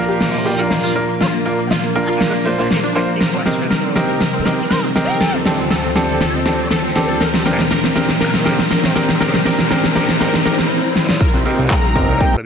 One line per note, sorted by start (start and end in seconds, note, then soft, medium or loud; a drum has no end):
0.00 3.17 A#2 medium
0.00 3.17 F3 medium
0.00 0.43 A#3 medium
0.00 0.43 D4 medium
0.00 3.17 D4 medium
0.00 0.43 F4 medium
0.00 0.43 A#4 loud
0.00 5.17 A#4 medium
0.09 0.18 G4 medium
0.21 0.31 A#3 medium
0.21 snare medium
0.34 0.43 A#3 medium
0.46 0.56 A#3 medium
0.46 0.56 D4 medium
0.46 0.56 F4 medium
0.46 0.56 G4 loud
0.46 open hi-hat loud
0.59 0.68 A#3 medium
0.59 0.93 A#3 medium
0.59 0.93 D4 medium
0.59 0.93 F4 medium
0.59 0.93 A#4 medium
0.71 0.81 A#3 medium
0.71 snare medium
0.84 0.93 F4 medium
0.96 1.06 A#3 medium
0.96 1.03 A#3 medium
0.96 1.03 D4 medium
0.96 1.03 F4 medium
0.96 1.03 A#4 medium
0.96 open hi-hat loud
1.09 1.18 A#3 medium
1.20 1.31 F4 medium
1.20 snare medium
1.34 1.43 A#3 medium
1.46 1.56 A#3 medium
1.46 1.57 A#3 medium
1.46 1.57 D4 medium
1.46 1.57 F4 medium
1.46 1.57 A#4 medium
1.46 open hi-hat loud
1.59 1.68 A#3 medium
1.70 1.81 F4 medium
1.70 snare medium
1.84 1.93 A#3 medium
1.95 2.06 A#3 medium
1.95 2.43 A#3 medium
1.95 2.43 D4 medium
1.95 2.43 F4 medium
1.95 2.43 A#4 loud
1.95 open hi-hat loud
2.09 2.18 F4 medium
2.20 2.31 A#3 medium
2.20 snare medium
2.34 2.43 A#3 medium
2.46 2.56 A#3 medium
2.46 2.56 D4 medium
2.46 2.56 F4 medium
2.46 2.56 C5 medium
2.46 open hi-hat loud
2.59 2.65 A#3 medium
2.59 2.68 A#3 medium
2.59 2.65 D4 medium
2.59 2.65 F4 medium
2.59 2.65 C5 medium
2.70 2.81 A#3 medium
2.70 snare medium
2.84 2.93 D4 medium
2.95 3.06 A#3 medium
2.95 3.07 A#3 medium
2.95 3.07 D4 medium
2.95 3.07 F4 medium
2.95 3.07 C5 loud
2.95 open hi-hat loud
3.09 3.18 A#3 medium
3.21 5.19 C3 medium
3.21 5.19 G3 medium
3.21 5.19 D#4 medium
3.21 3.31 A#4 medium
3.21 snare medium
3.21 riser medium
3.21 shaker soft
3.34 3.43 C4 medium
3.34 shaker soft
3.45 3.56 C4 medium
3.45 3.57 C4 medium
3.45 3.57 D#4 medium
3.45 3.57 G4 medium
3.45 3.57 A#4 medium
3.45 snare medium
3.45 open hi-hat loud
3.45 shaker medium
3.59 3.68 C4 medium
3.59 shaker soft
3.70 3.81 A#4 medium
3.70 snare medium
3.70 shaker soft
3.84 3.93 C4 medium
3.95 4.06 C4 medium
3.95 4.19 C4 medium
3.95 4.19 D#4 medium
3.95 4.19 G4 medium
3.95 4.19 A#4 medium
3.95 snare medium
3.95 open hi-hat loud
3.95 shaker medium
4.09 4.18 A#4 medium
4.09 shaker soft
4.21 4.31 A#4 medium
4.21 snare medium
4.21 shaker soft
4.34 4.43 C4 medium
4.34 shaker soft
4.45 4.57 C4 medium
4.45 4.56 C4 medium
4.45 4.57 D#4 medium
4.45 4.57 G4 medium
4.45 4.57 A#4 medium
4.45 snare medium
4.45 open hi-hat loud
4.45 shaker medium
4.59 4.68 C4 medium
4.59 shaker soft
4.71 4.81 A#4 medium
4.71 snare medium
4.71 shaker soft
4.84 4.93 C4 medium
4.95 5.06 C4 medium
4.95 5.19 C4 medium
4.95 5.19 D#4 medium
4.95 5.19 G4 medium
4.95 5.19 A#4 loud
4.95 snare medium
4.95 open hi-hat loud
4.95 shaker medium
5.09 5.18 A#4 medium
5.09 shaker soft
5.20 7.19 D2 medium
5.20 7.19 D3 medium
5.20 7.19 F4 medium
5.20 5.31 A4 medium
5.20 7.19 C5 medium
5.20 snare medium
5.20 shaker soft
5.34 5.43 C4 medium
5.34 shaker soft
5.46 5.57 C4 medium
5.46 5.56 C4 medium
5.46 5.57 D4 medium
5.46 5.57 G4 medium
5.46 5.57 A4 medium
5.46 snare medium
5.46 open hi-hat loud
5.46 shaker medium
5.59 5.68 C4 medium
5.59 shaker soft
5.71 5.81 A4 medium
5.71 snare medium
5.71 shaker soft
5.84 5.93 C4 medium
5.95 6.19 C4 medium
5.95 6.06 C4 medium
5.95 6.19 D4 medium
5.95 6.19 G4 medium
5.95 6.19 A4 loud
5.95 snare medium
5.95 open hi-hat loud
5.95 shaker medium
6.09 6.18 A4 medium
6.09 shaker soft
6.21 6.31 A4 medium
6.21 snare medium
6.21 shaker soft
6.34 6.43 C4 medium
6.34 shaker soft
6.45 6.57 C4 medium
6.45 6.56 C4 medium
6.45 6.57 D4 medium
6.45 6.57 G4 medium
6.45 6.57 A4 medium
6.45 snare medium
6.45 open hi-hat loud
6.45 shaker medium
6.59 6.68 C4 medium
6.59 shaker soft
6.71 6.81 A4 medium
6.71 snare medium
6.71 shaker soft
6.84 6.93 C4 medium
6.96 7.06 C4 medium
6.96 7.19 C4 medium
6.96 7.19 D4 medium
6.96 7.19 G4 medium
6.96 7.19 A4 loud
6.96 snare medium
6.96 open hi-hat loud
6.96 shaker medium
7.09 7.18 A4 medium
7.09 shaker soft
7.21 10.67 A#2 medium
7.21 10.67 F3 medium
7.21 10.67 D4 medium
7.21 7.31 A#4 medium
7.21 10.67 A#4 medium
7.21 snare medium
7.21 shaker soft
7.34 7.43 C4 medium
7.34 snare medium
7.34 shaker soft
7.45 7.57 C4 medium
7.45 7.56 C4 medium
7.45 7.57 D4 medium
7.45 7.57 G4 medium
7.45 7.57 A#4 medium
7.45 snare medium
7.45 open hi-hat loud
7.45 shaker medium
7.59 7.68 C4 medium
7.59 snare medium
7.59 shaker soft
7.71 7.81 A#4 loud
7.71 snare medium
7.71 shaker soft
7.84 7.93 C4 medium
7.84 snare medium
7.95 8.06 C4 medium
7.95 8.07 C4 medium
7.95 8.07 D4 medium
7.95 8.07 G4 medium
7.95 8.07 A#4 medium
7.95 snare medium
7.95 open hi-hat loud
7.95 shaker medium
8.09 8.18 C4 medium
8.09 snare medium
8.09 shaker soft
8.20 8.31 A#4 loud
8.20 snare medium
8.20 shaker soft
8.34 8.43 C4 medium
8.34 snare medium
8.34 shaker soft
8.45 8.56 C4 medium
8.45 8.57 C4 medium
8.45 8.57 D4 medium
8.45 8.57 G4 medium
8.45 8.57 A#4 medium
8.45 snare loud
8.45 open hi-hat loud
8.45 shaker medium
8.59 8.68 C4 medium
8.59 snare medium
8.59 shaker soft
8.71 8.81 A#4 medium
8.71 snare loud
8.71 shaker soft
8.84 8.93 C4 medium
8.84 snare medium
8.95 9.07 C4 medium
8.95 9.06 C4 medium
8.95 9.07 D4 medium
8.95 9.07 G4 medium
8.95 9.07 A#4 medium
8.95 snare loud
8.95 open hi-hat loud
8.95 shaker medium
9.09 9.18 C4 medium
9.09 snare medium
9.09 shaker soft
9.20 9.32 C4 medium
9.20 9.32 D4 medium
9.20 9.32 G4 medium
9.20 9.32 A#4 medium
9.20 9.31 A#4 loud
9.20 snare loud
9.20 shaker soft
9.34 9.43 C4 medium
9.34 snare medium
9.34 shaker soft
9.45 9.57 C4 medium
9.45 9.57 D4 medium
9.45 9.57 G4 medium
9.45 9.57 A#4 medium
9.45 9.56 A#4 loud
9.45 snare loud
9.45 open hi-hat loud
9.45 shaker medium
9.59 9.68 C4 medium
9.59 snare medium
9.59 shaker soft
9.71 9.82 C4 medium
9.71 9.82 D4 medium
9.71 9.82 G4 medium
9.71 9.81 A#4 loud
9.71 9.82 A#4 medium
9.71 snare loud
9.71 shaker soft
9.84 9.93 C4 medium
9.84 snare medium
9.84 shaker soft
9.95 10.07 C4 medium
9.95 10.07 D4 medium
9.95 10.07 G4 medium
9.95 10.07 A#4 medium
9.95 10.06 A#4 loud
9.95 snare loud
9.95 open hi-hat loud
9.95 shaker medium
10.09 10.18 C4 medium
10.09 snare loud
10.09 shaker soft
10.20 10.32 C4 medium
10.20 10.32 D4 medium
10.20 10.32 G4 medium
10.20 10.31 A#4 loud
10.20 10.32 A#4 medium
10.20 snare loud
10.20 swell medium
10.20 shaker soft
10.34 10.43 C4 medium
10.34 snare medium
10.34 shaker soft
10.45 10.57 C4 medium
10.45 10.57 D4 medium
10.45 10.57 G4 medium
10.45 10.56 A#4 loud
10.45 10.57 A#4 medium
10.45 snare loud
10.45 open hi-hat loud
10.45 shaker medium
10.59 10.68 C4 medium
10.59 snare medium
10.59 shaker soft
10.96 snare medium
11.09 snare medium
11.21 12.37 C3 medium
11.21 12.37 G3 medium
11.21 12.37 A#3 medium
11.21 12.37 D#4 medium
11.21 11.31 A#4 loud
11.21 kick loud
11.21 downlifter medium
11.21 shaker soft
11.34 11.44 C2 medium
11.34 11.43 C4 medium
11.34 shaker soft
11.46 11.56 C4 medium
11.46 11.57 C4 medium
11.46 11.57 D#4 medium
11.46 11.57 G4 medium
11.46 11.57 A#4 medium
11.46 open hi-hat loud
11.46 shaker medium
11.59 11.69 C2 medium
11.59 11.68 C4 medium
11.59 shaker soft
11.70 11.81 A#4 loud
11.70 12.22 A#5 loud
11.70 12.17 A#5 loud
11.70 kick loud
11.70 clap loud
11.70 shaker soft
11.84 11.93 C4 medium
11.84 shaker soft
11.96 12.07 G1 loud
11.96 12.06 C4 medium
11.96 12.37 C4 medium
11.96 12.37 D#4 medium
11.96 12.37 G4 medium
11.96 12.37 A#4 loud
11.96 kick medium
11.96 open hi-hat loud
11.96 shaker medium
12.09 12.19 C2 medium
12.09 12.18 A#4 medium
12.09 shaker soft
12.21 12.31 C4 medium
12.21 12.35 G5 loud
12.21 12.33 G5 loud
12.21 kick loud
12.21 shaker soft
12.34 12.37 C2 medium
12.34 12.37 C4 medium